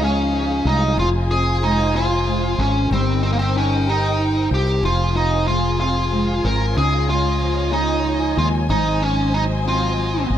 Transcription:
Already playing: fretless electric bass C#2, nylon-string guitar F3 D#4, string section D#4 G#4 C#5 F5
0.00 nylon-string guitar G#3, lead electric guitar C#4
0.32 nylon-string guitar F3
0.65 fretless electric bass C2, nylon-string guitar G#3, lead electric guitar D#4
0.97 fretless electric bass F1, nylon-string guitar F3 F4, string section F4 C5 G#5, lead electric guitar F4
1.30 nylon-string guitar C4, lead electric guitar G#4
1.63 nylon-string guitar G#3, lead electric guitar D#4
1.94 nylon-string guitar C4, lead electric guitar F4
2.26 nylon-string guitar G#3
2.58 fretless electric bass G#1, lead electric guitar C#4
2.90 fretless electric bass G1, nylon-string guitar G3 C5, lead electric guitar C4, string section D#4 A#4 C5 G5
3.23 lead electric guitar C4, nylon-string guitar F4
3.32 lead electric guitar A#3
3.39 lead electric guitar C4, nylon-string guitar G4
3.56 lead electric guitar C#4, nylon-string guitar D#4
3.87 lead electric guitar D#4, nylon-string guitar G4
4.19 nylon-string guitar D#4
4.51 fretless electric bass C2, nylon-string guitar F4, lead electric guitar G4
4.67 nylon-string guitar G4
4.81 fretless electric bass F1, nylon-string guitar F3 F4, string section F4 G#4 G#5
4.85 lead electric guitar F4
5.14 nylon-string guitar C4, lead electric guitar D#4
5.47 nylon-string guitar G#3, lead electric guitar F4
5.79 nylon-string guitar C4, lead electric guitar F4
6.11 nylon-string guitar G#3
6.44 fretless electric bass G#1, nylon-string guitar C4, lead electric guitar A#4
6.75 fretless electric bass C#2, nylon-string guitar C#3 D#4, lead electric guitar G#4, string section C#5 D#5
7.07 nylon-string guitar G#3, lead electric guitar F4
7.40 nylon-string guitar F3
7.71 nylon-string guitar G#3, lead electric guitar D#4
8.03 nylon-string guitar F3
8.36 fretless electric bass D#2, nylon-string guitar G#3, lead electric guitar F4
8.69 fretless electric bass G#1, nylon-string guitar G#2 D#4, string section F#3 C5 D#5, lead electric guitar D#4
9.03 lead electric guitar C#4
9.32 nylon-string guitar F#3, lead electric guitar D#4
9.65 nylon-string guitar C4, lead electric guitar F4
9.97 nylon-string guitar F#3
10.29 fretless electric bass G#1, nylon-string guitar C4

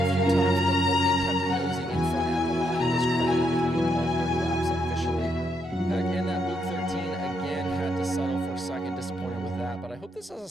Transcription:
Already playing: cello section F#2, grand piano F#2 C#3, viola section C#4 A#4, violin section F5
0.25 grand piano F3 C#4 A#4, violin section A#5
1.50 violin section F#5
1.90 cello section E2, grand piano E2, viola section E4 F#4, violin section G#5
2.80 grand piano B2, violin section A#5
3.27 violin section G#5
3.72 grand piano F#3 E4 B4, violin section G#5
5.21 violin section E5
5.71 cello section F#2, grand piano F#2, viola section C#4 A#4, violin section F#5
5.79 grand piano F3
5.85 grand piano C#4
5.93 grand piano A#4
5.99 grand piano C#5

